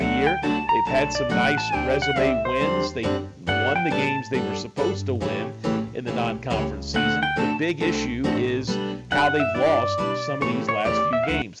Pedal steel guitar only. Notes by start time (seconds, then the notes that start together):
0.00 F#5
0.27 G5
0.43 A5
0.69 A#5
0.87 A5
1.15 D5
1.32 F#5
1.58 A5
1.75 G5
2.02 F#5
2.18 E5
2.45 C5
3.49 F#5
3.75 G5
3.92 A5
6.96 F#5
7.23 G5
7.40 A5
9.12 F#5
9.40 E5
9.55 D5
10.42 C#5
10.69 C#5
10.85 D5
11.13 E5
11.23 F5
11.27 F#5